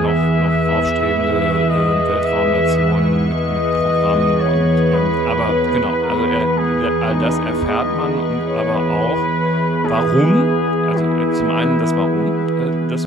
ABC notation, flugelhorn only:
X:1
M:4/4
L:1/16
Q:1/4=55
K:E
V:1 name="Flugelhorn"
e6 d2 e3 z d4 | c2 B4 B2 G2 D2 d2 z c | B4 G4 E6 z2 |]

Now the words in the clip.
noch, noch aufstrebende äh, Weltraumnationen mit, mit Programmen und ähm, aber genau, also er, all das erfährt man und aber auch, warum also äh, zum einen das Warum äh, das